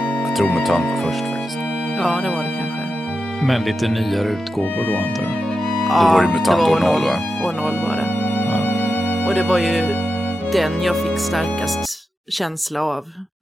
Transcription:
0, 0, Header, 1, 5, 480
1, 0, Start_track
1, 0, Tempo, 1020408
1, 723, Time_signature, 6, 3, 24, 8
1, 2638, Tempo, 967742
1, 5038, Tempo, 1001669
1, 5712, End_track
2, 0, Start_track
2, 0, Title_t, "Violin"
2, 0, Program_c, 0, 40
2, 0, Note_on_c, 0, 82, 64
2, 472, Note_on_c, 0, 80, 54
2, 479, Note_off_c, 0, 82, 0
2, 717, Note_off_c, 0, 80, 0
2, 720, Note_on_c, 0, 79, 56
2, 1907, Note_off_c, 0, 79, 0
2, 2165, Note_on_c, 0, 75, 61
2, 2462, Note_on_c, 0, 76, 42
2, 2469, Note_off_c, 0, 75, 0
2, 2510, Note_on_c, 0, 75, 46
2, 2517, Note_off_c, 0, 76, 0
2, 2549, Note_on_c, 0, 73, 46
2, 2556, Note_off_c, 0, 75, 0
2, 2590, Note_on_c, 0, 75, 45
2, 2597, Note_off_c, 0, 73, 0
2, 2628, Note_off_c, 0, 75, 0
2, 2631, Note_on_c, 0, 83, 59
2, 2877, Note_on_c, 0, 82, 62
2, 2884, Note_off_c, 0, 83, 0
2, 3127, Note_on_c, 0, 80, 57
2, 3134, Note_off_c, 0, 82, 0
2, 3601, Note_off_c, 0, 80, 0
2, 3604, Note_on_c, 0, 78, 75
2, 5015, Note_off_c, 0, 78, 0
2, 5035, Note_on_c, 0, 73, 73
2, 5510, Note_on_c, 0, 80, 71
2, 5517, Note_off_c, 0, 73, 0
2, 5712, Note_off_c, 0, 80, 0
2, 5712, End_track
3, 0, Start_track
3, 0, Title_t, "Violin"
3, 0, Program_c, 1, 40
3, 0, Note_on_c, 1, 64, 42
3, 720, Note_off_c, 1, 64, 0
3, 723, Note_on_c, 1, 63, 34
3, 1381, Note_off_c, 1, 63, 0
3, 1443, Note_on_c, 1, 67, 40
3, 1687, Note_on_c, 1, 63, 38
3, 1694, Note_off_c, 1, 67, 0
3, 1931, Note_on_c, 1, 64, 38
3, 1938, Note_off_c, 1, 63, 0
3, 2167, Note_off_c, 1, 64, 0
3, 2169, Note_on_c, 1, 63, 39
3, 3588, Note_off_c, 1, 63, 0
3, 3604, Note_on_c, 1, 61, 45
3, 5015, Note_off_c, 1, 61, 0
3, 5035, Note_on_c, 1, 61, 46
3, 5712, Note_off_c, 1, 61, 0
3, 5712, End_track
4, 0, Start_track
4, 0, Title_t, "Viola"
4, 0, Program_c, 2, 41
4, 0, Note_on_c, 2, 58, 44
4, 719, Note_off_c, 2, 58, 0
4, 722, Note_on_c, 2, 58, 37
4, 2052, Note_off_c, 2, 58, 0
4, 2166, Note_on_c, 2, 59, 40
4, 3586, Note_off_c, 2, 59, 0
4, 3605, Note_on_c, 2, 58, 48
4, 5016, Note_off_c, 2, 58, 0
4, 5034, Note_on_c, 2, 56, 50
4, 5712, Note_off_c, 2, 56, 0
4, 5712, End_track
5, 0, Start_track
5, 0, Title_t, "Cello"
5, 0, Program_c, 3, 42
5, 0, Note_on_c, 3, 49, 47
5, 707, Note_off_c, 3, 49, 0
5, 725, Note_on_c, 3, 51, 39
5, 1442, Note_on_c, 3, 43, 33
5, 1449, Note_off_c, 3, 51, 0
5, 2071, Note_off_c, 3, 43, 0
5, 2170, Note_on_c, 3, 44, 39
5, 3588, Note_off_c, 3, 44, 0
5, 3608, Note_on_c, 3, 44, 50
5, 4307, Note_off_c, 3, 44, 0
5, 4319, Note_on_c, 3, 42, 51
5, 5021, Note_off_c, 3, 42, 0
5, 5039, Note_on_c, 3, 40, 51
5, 5712, Note_off_c, 3, 40, 0
5, 5712, End_track
0, 0, End_of_file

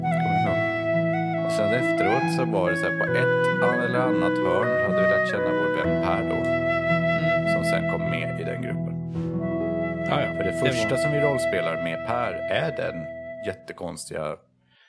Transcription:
0, 0, Header, 1, 3, 480
1, 0, Start_track
1, 0, Key_signature, 4, "major"
1, 0, Tempo, 870827
1, 270, Time_signature, 3, 2, 24, 8
1, 2184, Tempo, 936037
1, 3144, Tempo, 1045296
1, 3624, Tempo, 1176471
1, 4104, Tempo, 1345291
1, 6494, End_track
2, 0, Start_track
2, 0, Title_t, "Flute"
2, 0, Program_c, 0, 73
2, 13, Note_on_c, 0, 78, 72
2, 64, Note_on_c, 0, 76, 64
2, 72, Note_off_c, 0, 78, 0
2, 99, Note_on_c, 0, 78, 79
2, 108, Note_off_c, 0, 76, 0
2, 257, Note_on_c, 0, 76, 77
2, 265, Note_off_c, 0, 78, 0
2, 626, Note_on_c, 0, 78, 66
2, 634, Note_off_c, 0, 76, 0
2, 738, Note_on_c, 0, 76, 74
2, 746, Note_off_c, 0, 78, 0
2, 1089, Note_on_c, 0, 80, 76
2, 1098, Note_off_c, 0, 76, 0
2, 1338, Note_off_c, 0, 80, 0
2, 1460, Note_on_c, 0, 73, 76
2, 1669, Note_off_c, 0, 73, 0
2, 1669, Note_on_c, 0, 73, 54
2, 1694, Note_on_c, 0, 71, 77
2, 1702, Note_off_c, 0, 73, 0
2, 2053, Note_on_c, 0, 73, 67
2, 2062, Note_off_c, 0, 71, 0
2, 2174, Note_on_c, 0, 71, 70
2, 2183, Note_off_c, 0, 73, 0
2, 2526, Note_on_c, 0, 75, 71
2, 2534, Note_off_c, 0, 71, 0
2, 2649, Note_off_c, 0, 75, 0
2, 2660, Note_on_c, 0, 75, 74
2, 2867, Note_on_c, 0, 73, 51
2, 2874, Note_off_c, 0, 75, 0
2, 2891, Note_on_c, 0, 71, 75
2, 2898, Note_off_c, 0, 73, 0
2, 3148, Note_on_c, 0, 76, 72
2, 3155, Note_off_c, 0, 71, 0
2, 4336, Note_off_c, 0, 76, 0
2, 4583, Note_on_c, 0, 76, 67
2, 6046, Note_off_c, 0, 76, 0
2, 6494, End_track
3, 0, Start_track
3, 0, Title_t, "Harp"
3, 0, Program_c, 1, 46
3, 0, Note_on_c, 1, 40, 50
3, 0, Note_on_c, 1, 47, 42
3, 0, Note_on_c, 1, 56, 42
3, 31, Note_on_c, 1, 52, 41
3, 268, Note_on_c, 1, 45, 53
3, 297, Note_off_c, 1, 40, 0
3, 297, Note_off_c, 1, 47, 0
3, 297, Note_off_c, 1, 52, 0
3, 297, Note_off_c, 1, 56, 0
3, 514, Note_on_c, 1, 52, 41
3, 757, Note_on_c, 1, 61, 44
3, 990, Note_on_c, 1, 64, 47
3, 1212, Note_off_c, 1, 52, 0
3, 1219, Note_on_c, 1, 52, 46
3, 1462, Note_off_c, 1, 61, 0
3, 1464, Note_on_c, 1, 61, 43
3, 1697, Note_on_c, 1, 47, 53
3, 1730, Note_off_c, 1, 45, 0
3, 1730, Note_off_c, 1, 52, 0
3, 1940, Note_on_c, 1, 54, 43
3, 2182, Note_on_c, 1, 63, 50
3, 2213, Note_off_c, 1, 64, 0
3, 2416, Note_on_c, 1, 66, 47
3, 2647, Note_off_c, 1, 54, 0
3, 2653, Note_on_c, 1, 54, 51
3, 2895, Note_off_c, 1, 63, 0
3, 2897, Note_on_c, 1, 63, 42
3, 3000, Note_off_c, 1, 61, 0
3, 3143, Note_on_c, 1, 40, 56
3, 3168, Note_off_c, 1, 47, 0
3, 3168, Note_off_c, 1, 54, 0
3, 3171, Note_off_c, 1, 63, 0
3, 3378, Note_on_c, 1, 47, 42
3, 3611, Note_off_c, 1, 66, 0
3, 3629, Note_on_c, 1, 52, 44
3, 3853, Note_on_c, 1, 56, 43
3, 4096, Note_off_c, 1, 47, 0
3, 4101, Note_on_c, 1, 47, 42
3, 4122, Note_off_c, 1, 52, 0
3, 4332, Note_on_c, 1, 52, 34
3, 4489, Note_off_c, 1, 40, 0
3, 4493, Note_on_c, 1, 40, 43
3, 4522, Note_off_c, 1, 47, 0
3, 4526, Note_on_c, 1, 47, 37
3, 4559, Note_on_c, 1, 54, 41
3, 4592, Note_on_c, 1, 59, 37
3, 4595, Note_off_c, 1, 52, 0
3, 4595, Note_off_c, 1, 56, 0
3, 4622, Note_on_c, 1, 64, 37
3, 4655, Note_on_c, 1, 68, 43
3, 5956, Note_off_c, 1, 40, 0
3, 5989, Note_off_c, 1, 47, 0
3, 6022, Note_off_c, 1, 54, 0
3, 6055, Note_off_c, 1, 59, 0
3, 6085, Note_off_c, 1, 64, 0
3, 6118, Note_off_c, 1, 68, 0
3, 6494, End_track
0, 0, End_of_file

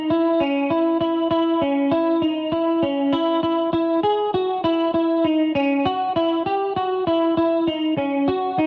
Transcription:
0, 0, Header, 1, 2, 480
1, 0, Start_track
1, 0, Tempo, 606061
1, 1040, Time_signature, 4, 2, 24, 8
1, 6861, End_track
2, 0, Start_track
2, 0, Title_t, "Clean electric guitar"
2, 0, Program_c, 0, 27
2, 81, Note_on_c, 0, 64, 74
2, 319, Note_on_c, 0, 61, 67
2, 320, Note_off_c, 0, 64, 0
2, 557, Note_on_c, 0, 64, 67
2, 560, Note_off_c, 0, 61, 0
2, 787, Note_off_c, 0, 64, 0
2, 797, Note_on_c, 0, 64, 67
2, 1025, Note_off_c, 0, 64, 0
2, 1035, Note_on_c, 0, 64, 76
2, 1277, Note_off_c, 0, 64, 0
2, 1278, Note_on_c, 0, 61, 63
2, 1516, Note_on_c, 0, 64, 74
2, 1519, Note_off_c, 0, 61, 0
2, 1757, Note_on_c, 0, 63, 67
2, 1758, Note_off_c, 0, 64, 0
2, 1995, Note_on_c, 0, 64, 69
2, 1998, Note_off_c, 0, 63, 0
2, 2237, Note_off_c, 0, 64, 0
2, 2238, Note_on_c, 0, 61, 72
2, 2476, Note_on_c, 0, 64, 69
2, 2479, Note_off_c, 0, 61, 0
2, 2708, Note_off_c, 0, 64, 0
2, 2717, Note_on_c, 0, 64, 67
2, 2945, Note_off_c, 0, 64, 0
2, 2954, Note_on_c, 0, 64, 84
2, 3192, Note_off_c, 0, 64, 0
2, 3195, Note_on_c, 0, 68, 75
2, 3435, Note_off_c, 0, 68, 0
2, 3439, Note_on_c, 0, 66, 78
2, 3672, Note_off_c, 0, 66, 0
2, 3676, Note_on_c, 0, 64, 81
2, 3904, Note_off_c, 0, 64, 0
2, 3913, Note_on_c, 0, 64, 84
2, 4153, Note_on_c, 0, 63, 79
2, 4156, Note_off_c, 0, 64, 0
2, 4393, Note_off_c, 0, 63, 0
2, 4396, Note_on_c, 0, 61, 76
2, 4637, Note_on_c, 0, 66, 82
2, 4638, Note_off_c, 0, 61, 0
2, 4875, Note_off_c, 0, 66, 0
2, 4878, Note_on_c, 0, 64, 90
2, 5113, Note_off_c, 0, 64, 0
2, 5116, Note_on_c, 0, 67, 77
2, 5354, Note_off_c, 0, 67, 0
2, 5357, Note_on_c, 0, 66, 77
2, 5596, Note_off_c, 0, 66, 0
2, 5599, Note_on_c, 0, 64, 77
2, 5830, Note_off_c, 0, 64, 0
2, 5839, Note_on_c, 0, 64, 85
2, 6078, Note_on_c, 0, 63, 81
2, 6079, Note_off_c, 0, 64, 0
2, 6313, Note_off_c, 0, 63, 0
2, 6316, Note_on_c, 0, 61, 75
2, 6556, Note_on_c, 0, 66, 83
2, 6558, Note_off_c, 0, 61, 0
2, 6798, Note_off_c, 0, 66, 0
2, 6799, Note_on_c, 0, 63, 91
2, 6861, Note_off_c, 0, 63, 0
2, 6861, End_track
0, 0, End_of_file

